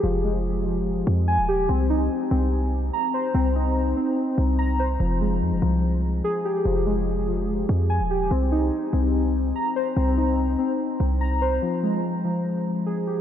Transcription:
<<
  \new Staff \with { instrumentName = "Synth keys" } { \time 4/4 \key f \minor \tempo 4 = 145 <f g' aes'>8 aes4 f4. aes''8 g'8 | c'8 ees'4 c'4. bes''8 c''8 | c'8 ees'4 c'4. bes''8 c''8 | f8 aes4 f4. aes'8 g'8 |
f8 aes4 f4. aes''8 g'8 | c'8 ees'4 c'4. bes''8 c''8 | c'8 ees'4 c'4. bes''8 c''8 | f8 aes4 f4. aes'8 g'8 | }
  \new Staff \with { instrumentName = "808-style bass" } { \clef bass \time 4/4 \key f \minor f,,2~ f,,8 f,8. ees,,8. | c,4 r8 c,4. r4 | c,4. r4 c,4. | f,,4 f,16 f,,16 c,4. r4 |
f,,2~ f,,8 f,8. ees,,8. | c,4 r8 c,4. r4 | c,4. r4 c,4. | r1 | }
>>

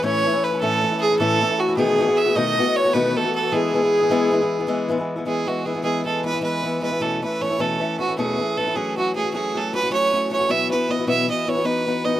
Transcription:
<<
  \new Staff \with { instrumentName = "Fiddle" } { \time 9/8 \key e \major \tempo 4. = 103 cis''4 b'8 a'4 gis'8 a'4 fis'8 | gis'4 e''8 dis''4 cis''8 b'8 a'8 a'8 | gis'2.~ gis'8 r4 | gis'8 fis'8 gis'8 gis'8 a'8 b'8 b'4 b'8 |
a'8 b'8 cis''8 a'4 fis'8 gis'4 a'8 | gis'8 fis'8 gis'8 gis'8 a'8 b'8 cis''4 cis''8 | e''8 b'8 dis''8 e''8 dis''8 cis''8 b'4 dis''8 | }
  \new Staff \with { instrumentName = "Flute" } { \time 9/8 \key e \major cis''4 b'8 a'4 gis'8 a'4 fis'8 | gis'4. dis''4 cis''16. cis''32 b'8 a'8 a'8 | gis'2.~ gis'8 r4 | r1 r8 |
r1 r8 | r1 r8 | r1 r8 | }
  \new Staff \with { instrumentName = "Steel-string acoustic guitar" } { \time 9/8 \key e \major <a, e a cis' e'>8 <e a cis' e'>16 <a cis' e'>8 <a cis' e'>16 <a, e a cis' e'>8 <e a cis' e'>16 <a cis' e'>8 <a cis' e'>16 <a, e a cis' e'>8 <e a cis' e'>16 <a cis' e'>8 <a cis' e'>16 | <b, dis a b fis'>8 <dis a b fis'>16 <a b fis'>8 <a b fis'>16 <b, dis a b fis'>8 <dis a b fis'>16 <a b fis'>8 <a b fis'>16 <b, dis a b fis'>8 <dis a b fis'>16 <a b fis'>8 <a b fis'>16 | <e gis b e'>8 <e gis b e'>16 <gis b e'>8 <gis b e'>16 <e gis b e'>8 <e gis b e'>16 <gis b e'>8 <gis b e'>16 <e gis b e'>8 <e gis b e'>16 <gis b e'>8 <gis b e'>16 | <e gis b e'>8 <e gis b e'>8 <e gis b e'>16 <gis b e'>16 <e gis b e'>8 <e gis b e'>8 <e gis b e'>16 <gis b e'>16 <e gis b e'>8 <e gis b e'>8 <e gis b e'>16 <gis b e'>16 |
<e, b, e a cis' e'>8 <e a cis' e'>8 <e a cis' e'>16 <e a cis' e'>16 <e, b, e a cis' e'>8 <e a cis' e'>8 <e a cis' e'>16 <e a cis' e'>16 <e, b, e a cis' e'>8 <e a cis' e'>8 <e a cis' e'>16 <e a cis' e'>16 | <fis a cis' fis'>8 <fis a cis' fis'>8 <fis a cis' fis'>16 <a cis' fis'>16 <fis a cis' fis'>8 <fis a cis' fis'>8 <fis a cis' fis'>16 <a cis' fis'>16 <fis a cis' fis'>8 <fis a cis' fis'>8 <fis a cis' fis'>16 <a cis' fis'>16 | <b, fis b e' fis' b'>8 <b e' fis' b'>8 <b e' fis' b'>16 <b e' fis' b'>16 <b, fis b e' fis' b'>8 <b e' fis' b'>8 <b e' fis' b'>16 <b e' fis' b'>16 <b dis' fis' b'>8 <b dis' fis' b'>8 <b dis' fis' b'>16 <dis' fis' b'>16 | }
  \new Staff \with { instrumentName = "Accordion" } { \clef bass \time 9/8 \key e \major e1~ e8~ | e1~ e8~ | e1~ e8 | e1~ e8~ |
e1~ e8~ | e1~ e8~ | e1~ e8 | }
>>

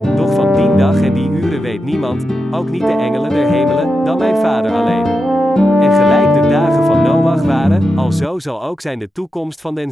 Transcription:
<<
  \new Staff \with { instrumentName = "Nylon-string guitar" } { \time 4/4 \key f \major \tempo 4 = 87 << { <ees bes d'>8. <ees bes d'>8 <ees bes d'>8. <a ees' g'>8 r16 <a ees' g'>8 <a ees' g'>8. | <d' a' c''>8 r16 <d' a' c''>8 <d' a' c''>8. <d' a' c''>8 r16 <d' a' c''>8 <d' a' c''>8. | <bes f' a'>8 r16 <bes f' a'>8 <bes f' a'>8. <e bes d'>8. <e bes d'>8 <e bes d'>8. | } \\ { c4 g,4 f4 c4 | r4 f4 r4 f4 | g4 d4 c4 g,4 | } >> }
  \new Staff \with { instrumentName = "Trombone" } { \time 4/4 \key f \major g2 r2 | a8. d'8. c'8 a8. bes8. c'8 | d'4. e'4. r4 | }
>>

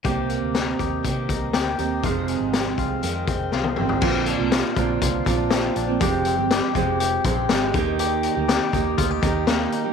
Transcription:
<<
  \new Staff \with { instrumentName = "Clean electric guitar" } { \time 4/4 \key c \minor \tempo 4 = 121 <c g'>8 bes8 ees'8 g'8 ees8 ees'8 g'8 ees'8 | <f, f'>8 aes8 c'8 f'8 ees8 c'8 f'8 c'8 | <bes, f'>8 d'8 f'8 d'8 f'8 d'8 c'8 d'8 | <f, g'>8 c'8 g'8 c'8 g'8 c'8 aes8 ees8 |
<ees g'>8 ees'8 g'8 ees'8 f'16 g'16 ees'8 bes8 ees'8 | }
  \new Staff \with { instrumentName = "Steel-string acoustic guitar" } { \time 4/4 \key c \minor <c bes c' g'>2 <ees bes c' g'>4. <bes c' g'>8 | <f, c ees aes c' aes'>2 <ees aes c' aes'>4. <ees aes c' aes'>8 | <bes, d bes c' f'>8. <bes c' f'>8. <d bes c' f'>4 <d bes c' f'>8 <d bes c' f'>8. <bes c' f'>16 | <f aes c' g'>8. <aes c' g'>8. <f aes c' g'>4 <f aes c' g'>8 <f aes c' g'>8 <ees bes ees' g'>8~ |
<ees bes ees' g'>8. <bes ees' g'>8. <ees bes ees' g'>4 <ees bes ees' g'>8 <ees bes ees' g'>8. <bes ees' g'>16 | }
  \new Staff \with { instrumentName = "Fingered electric bass" } { \clef bass \time 4/4 \key c \minor c,8. d,8. ees,8 c8 c,8 d,8 ees,8 | f,,8. aes,,8. c,8 f,8 f,,8 c,8 aes,,8 | bes,,8. c,8 r16 bes,,8 c,8 bes,,4 bes,,8 | f,,8. g,,8 r16 f,,4 bes,,8 r8 ees,8~ |
ees,8. d,8 r16 ees,8 d,8 ees,4 r8 | }
  \new DrumStaff \with { instrumentName = "Drums" } \drummode { \time 4/4 <hh bd>8 hh8 <hh sn>8 <hh bd>8 <hh bd>8 <hh bd>8 <hh sn>8 hh8 | <hh bd>8 hh8 <hh sn>8 <hh bd>8 hh8 <hh bd>8 sn16 tommh16 toml16 tomfh16 | <cymc bd>8 hh8 <hh sn>8 <hh bd>8 <hh bd>8 <hh bd>8 <hh sn>8 hh8 | <hh bd>8 hh8 <hh sn>8 <hh bd>8 hh8 <hh bd>8 <hh sn>8 <hh bd>8 |
hh8 hh8 <hh sn>8 <hh bd>8 <hh bd>8 <hh bd>8 <hh sn>8 hh8 | }
>>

